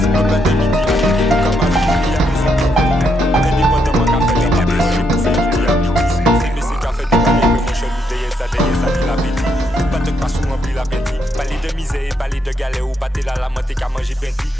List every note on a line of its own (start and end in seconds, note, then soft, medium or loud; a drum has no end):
0.00 0.36 G2 medium
0.00 0.42 G2 medium
0.00 0.41 A#3 medium
0.00 0.41 D#4 medium
0.00 0.41 G4 medium
0.00 0.17 G5 medium
0.00 pandeiro soft
0.14 0.60 D#5 loud
0.14 pandeiro medium
0.29 pandeiro medium
0.45 0.70 G2 medium
0.45 1.00 C3 medium
0.45 0.72 A#3 medium
0.45 0.72 D#4 medium
0.45 0.73 G4 medium
0.45 pandeiro medium
0.59 0.73 D5 medium
0.59 pandeiro soft
0.73 1.00 D#5 loud
0.73 pandeiro medium
0.87 1.12 A#3 medium
0.87 1.12 D#4 medium
0.87 1.13 G4 medium
0.87 pandeiro medium
1.03 1.58 G2 medium
1.03 1.53 G2 medium
1.03 1.33 D#5 loud
1.03 pandeiro medium
1.18 1.57 A#3 medium
1.18 1.57 D#4 medium
1.18 1.57 G4 medium
1.18 pandeiro soft
1.31 1.76 F5 loud
1.31 pandeiro medium
1.45 pandeiro medium
1.62 1.99 F2 medium
1.62 2.17 F3 medium
1.62 1.79 C4 medium
1.62 1.79 D#4 medium
1.62 1.79 A4 medium
1.62 pandeiro medium
1.75 1.89 G5 medium
1.75 pandeiro soft
1.88 2.17 C4 medium
1.88 2.18 D#4 medium
1.88 2.18 A4 medium
1.88 2.49 F5 loud
1.88 pandeiro medium
2.03 2.17 F2 medium
2.03 pandeiro medium
2.20 2.69 C2 loud
2.20 2.75 C3 medium
2.20 pandeiro medium
2.34 2.73 C4 medium
2.34 2.73 D#4 medium
2.34 2.74 A4 medium
2.34 pandeiro soft
2.46 2.74 D#5 medium
2.46 pandeiro medium
2.61 pandeiro medium
2.76 3.02 C2 medium
2.76 3.33 F3 medium
2.76 3.05 C4 medium
2.76 3.05 D#4 medium
2.76 3.05 A4 medium
2.76 2.92 G5 loud
2.76 pandeiro medium
2.91 3.05 F5 medium
2.91 pandeiro soft
3.04 3.32 D#5 medium
3.04 pandeiro medium
3.19 3.45 C4 medium
3.19 3.45 D#4 medium
3.19 3.45 A4 medium
3.19 pandeiro medium
3.34 3.85 C2 loud
3.34 3.91 C3 medium
3.34 3.62 G5 loud
3.34 pandeiro medium
3.51 3.90 C4 medium
3.51 3.90 D#4 medium
3.51 3.90 A4 medium
3.51 pandeiro soft
3.62 4.08 A5 loud
3.62 pandeiro medium
3.78 pandeiro medium
3.94 4.31 A#1 medium
3.94 4.49 A#3 medium
3.94 4.21 D4 medium
3.94 4.21 F4 medium
3.94 4.22 A4 medium
3.94 pandeiro medium
4.07 4.12 A#5 loud
4.07 pandeiro soft
4.20 4.76 A5 loud
4.20 pandeiro medium
4.35 4.49 A#1 medium
4.35 4.61 D4 medium
4.35 4.61 F4 medium
4.35 4.62 A4 medium
4.35 pandeiro medium
4.52 5.01 F2 medium
4.52 5.07 F3 medium
4.52 pandeiro medium
4.67 4.77 D4 medium
4.67 4.77 F4 medium
4.67 4.77 A4 medium
4.67 pandeiro soft
4.79 5.20 D4 medium
4.79 5.20 F4 medium
4.79 5.20 A4 medium
4.79 5.25 F5 loud
4.79 pandeiro medium
4.93 pandeiro medium
5.10 5.35 F2 medium
5.10 5.65 A#3 medium
5.10 pandeiro medium
5.24 5.50 D4 medium
5.24 5.50 F4 medium
5.24 5.50 A4 medium
5.24 5.29 D#5 medium
5.24 pandeiro soft
5.38 5.69 F5 medium
5.38 pandeiro medium
5.52 5.63 D4 medium
5.52 5.63 F4 medium
5.52 5.63 A4 medium
5.52 pandeiro medium
5.68 6.17 F2 loud
5.68 6.24 F3 medium
5.68 6.06 D4 medium
5.68 6.06 F4 medium
5.68 6.06 A4 medium
5.68 5.74 D5 loud
5.68 pandeiro medium
5.83 pandeiro soft
5.96 6.23 F5 loud
5.96 pandeiro medium
6.10 pandeiro medium
6.26 6.37 A#1 medium
6.26 6.36 A#3 loud
6.26 6.35 D4 medium
6.26 6.35 F4 loud
6.26 6.36 F5 loud
6.26 6.36 A5 medium
6.26 6.36 A#5 medium
6.26 pandeiro loud
7.12 7.24 A#1 medium
7.12 7.22 A#3 medium
7.12 7.22 D4 medium
7.12 7.22 F4 medium
7.12 7.22 F5 loud
7.12 7.22 A5 medium
7.12 7.22 A#5 loud
7.12 pandeiro loud
7.26 7.38 A#1 medium
7.26 7.37 A#3 loud
7.26 7.36 D4 loud
7.26 7.36 F4 medium
7.26 7.37 F5 loud
7.26 7.37 A5 medium
7.26 7.37 A#5 loud
7.26 pandeiro loud
7.42 7.53 A#1 medium
7.42 7.52 A#3 loud
7.42 7.52 D4 medium
7.42 7.52 F4 loud
7.42 7.52 F5 loud
7.42 7.52 A5 loud
7.42 7.52 A#5 medium
7.42 pandeiro medium
8.58 9.09 F1 medium
8.58 9.15 F3 medium
8.58 8.87 C4 medium
8.58 8.87 D4 medium
8.58 8.87 A4 medium
8.58 8.88 D5 medium
8.58 pandeiro medium
8.75 pandeiro soft
8.86 9.41 C5 medium
8.86 pandeiro medium
9.01 9.41 C4 medium
9.01 9.41 D4 medium
9.01 9.42 A4 medium
9.01 pandeiro medium
9.18 9.67 C2 medium
9.18 9.73 C3 medium
9.18 pandeiro medium
9.33 pandeiro soft
9.44 9.63 C4 medium
9.44 9.64 D4 medium
9.44 9.64 A4 medium
9.44 9.72 E5 medium
9.44 pandeiro medium
9.60 pandeiro medium
9.74 10.25 C2 medium
9.74 10.31 F3 medium
9.74 9.85 C4 soft
9.74 9.85 D4 medium
9.74 9.85 A4 medium
9.74 10.58 F5 medium
9.74 pandeiro medium
9.91 10.30 C4 medium
9.91 10.30 D4 medium
9.91 10.30 A4 medium
9.91 pandeiro soft
10.04 pandeiro medium
10.18 pandeiro medium
10.34 10.84 E2 medium
10.34 10.90 C3 medium
10.34 10.72 C4 medium
10.34 10.72 D4 medium
10.34 10.72 A4 medium
10.34 pandeiro medium
10.49 pandeiro soft
10.63 pandeiro medium
10.76 pandeiro medium
10.92 11.42 A1 medium
10.92 11.48 A3 medium
10.92 11.20 D#4 medium
10.92 11.20 G4 medium
10.92 11.21 C5 medium
10.92 11.19 D#5 medium
10.92 pandeiro medium
11.08 pandeiro soft
11.19 11.95 C5 medium
11.19 pandeiro medium
11.35 11.74 D#4 medium
11.35 11.75 G4 medium
11.35 11.75 C5 medium
11.35 pandeiro medium
11.51 12.00 C#2 medium
11.51 12.06 A3 medium
11.51 pandeiro medium
11.67 pandeiro soft
11.79 12.04 D#4 medium
11.79 12.04 G4 medium
11.79 12.05 C5 medium
11.79 pandeiro medium
11.92 12.06 G5 medium
11.92 pandeiro medium
12.08 12.59 D2 medium
12.08 12.64 D3 soft
12.08 12.26 A3 medium
12.08 12.26 C4 medium
12.08 12.27 F#4 medium
12.08 12.92 F#5 medium
12.08 pandeiro medium
12.26 pandeiro soft
12.37 12.65 A3 medium
12.37 12.65 C4 medium
12.37 12.66 F#4 medium
12.37 pandeiro medium
12.52 pandeiro medium
12.67 13.17 A1 medium
12.67 13.23 A2 soft
12.67 pandeiro medium
12.83 13.22 A3 medium
12.83 13.22 C4 medium
12.83 13.22 F#4 medium
12.83 pandeiro soft
12.97 pandeiro medium
13.10 pandeiro medium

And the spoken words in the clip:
Si bloc de midi à minuit nous camarimoni à ton zombie. Indépendamment qu'a fait un pas déranger pour faire pitié à pitié. C'est monsieur qui a fait des bagailles vraiment chelou derrière ça, derrière ça ni l'appétit. Ou pas te pas sous rempli la penti. Parler de misère, parler de galère ou pas t'es là la montée qu'à manger penti.